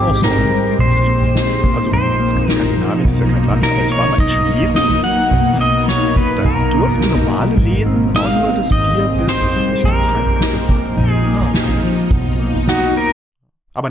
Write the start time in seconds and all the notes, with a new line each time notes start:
Already playing: G#1 G#2 G3 G#3 C4 D#4 G4
0.08 floor tom
0.22 D#4 A#4, snare
0.37 floor tom
0.50 G3
0.79 A#1 A#2 F3 A#3 D#4 C5, floor tom
1.07 A#3
1.21 floor tom
1.35 D#4, snare
1.63 A#3, kick
1.91 A#1 D#4 C5, floor tom
2.20 A#3
2.35 floor tom
2.48 D#4 A#4, snare
2.63 floor tom
2.76 F3
3.05 B1 B2, kick, floor tom
3.33 A#3
3.48 floor tom
3.62 D#4 A#4, snare
3.90 A#3 C#5
4.18 B1 D#4 D#5, kick, floor tom
4.47 A#3
4.61 floor tom
4.75 D#4 D#5, snare
4.89 floor tom
5.03 F#3 F#5
5.31 B1 B2, floor tom
5.60 A#3 D#5
5.88 D#4 C#5, snare
6.16 A#3 B4, kick
6.45 B1 D#4 A#4, floor tom
6.73 A#3
6.87 floor tom
7.01 D#4, snare
7.15 floor tom
7.29 F#3
7.57 G#1 G#2 G#3 C4 G4, kick, floor tom
7.86 C4
8.14 D#4 F5, snare
8.43 C4
8.71 G#1 D#4 D#5, kick, floor tom
8.99 C4
9.13 floor tom
9.27 D#4 C5, snare
9.41 floor tom
9.56 G3
9.84 A#1 A#2 F3 D#4 A#4, floor tom
10.13 A#3
10.26 floor tom
10.41 D#4, snare
10.69 A#3, kick
10.97 A#1 D#4, floor tom
11.11 G#4
11.26 A#3
11.40 floor tom
11.54 D#4, snare
11.69 floor tom
11.83 F3
12.10 B1 B2, kick, floor tom
12.39 A#3
12.54 floor tom
12.67 D#4 F#4, snare
12.96 A#3 A#4